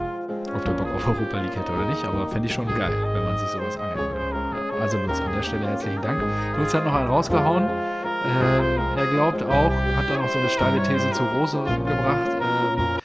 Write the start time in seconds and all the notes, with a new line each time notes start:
Already playing: F3 G#3 C4 F4
0.28 F3 G#3 C4 F4
0.46 C#4
0.65 A#1 A#2 F3 A#3 C#4 F4
0.84 G#4
1.02 F3 A#3 C#4 F4
1.18 G4
1.34 F4
1.40 F3 A#3 C#4 F4
1.56 D#4
1.75 D#2 D#3 A#3 D#4 G#4
2.12 D#2 D#3 A#3 D#4 G4
2.32 C#2 A#3 D#4 G4
2.49 C2 D#3 A#3 D#4 G4
2.67 A#1 G4 G#4
2.72 A#3 D#4
2.86 G#1 G#2 D#3 G#3 C4 D#4 G#4
3.04 D#5
3.25 G#3 C4 D#4 G#4
3.59 G#3 C4 D#4 G#4 C5
3.78 D#5
3.95 C#2 C#3 F3 G#3 C#4 G#4 C#5
4.14 C5
4.32 F3 G#3 C#4 G#4 A#4
4.53 C#4 G#4
4.57 G#3
4.70 F3 G#3 C#4 G#4 C#5
4.91 C5
5.07 D#2 D#3 A#3 C#4 G4 A#4
5.27 G#4
5.44 D#3 A#3 C#4 G4
5.63 A#3 C#4 F4 G4
5.82 D#3 A#3 C#4 G4
5.97 A#4
6.02 A#3 C#4 G4 G#4
6.17 G#1 G#2 D#3 G#3 C4
6.22 D#4 G#4
6.38 D#4
6.54 G#3 C4 F4
6.58 D#4 G#4
6.76 G#3 C4 D#4 G#4
6.91 C2 G3 A#3 E4
6.95 E4 G4
7.29 F2 C3 F3 G#3 C4 F4
7.50 F4
7.68 F3 G#3 C4 F4
8.04 F3 G#3 C4 F4 A#4
8.24 F3 G#3 C4 F4
8.40 C2 F2 C3 F3 G#3 C4 F4 G#4
8.59 C5
8.77 F3 G#3 C4 F4 A#4
8.96 G#4
9.13 F3 G#3 C4 F4
9.33 F3 G#3 C4 F4
9.49 C2 C3 G3 C4 E4 G4
9.68 G4
9.87 G3 C4 E4 G4
10.08 C4 E4 G4
10.16 C5 C#5
10.23 G3 C4 E4 G4
10.43 C4 E4 G4
10.58 G2 C3 G3 C4 E4 G4 A#4
10.77 C#5
10.94 G3 C4 E4 G4 C5
11.12 G4 A#4
11.16 C4 E4
11.32 G3 C4 E4 G4
11.53 C4 E4 G4
11.65 A#1 F4
11.70 A#2 F3 A#3 C#4 F4
11.85 F4
12.06 F3 A#3 C#4 F4
12.25 A#3 C#4 F4
12.40 F3 A#3 C#4 F4 A#4
12.62 A#3 C#4 F4
12.76 F2 A#2 F3 A#3 C#4 F4 A#4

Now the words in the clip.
ob der Bock auf Europa League hätte oder nicht. Aber fände ich schon geil, wenn man sich sowas angeln würde. Ja, also Lutz, an der Stelle herzlichen Dank. Lutz hat noch einen rausgehauen. Ähm, er glaubt auch, hat dann noch so eine steile These zu Rose gebracht, ähm,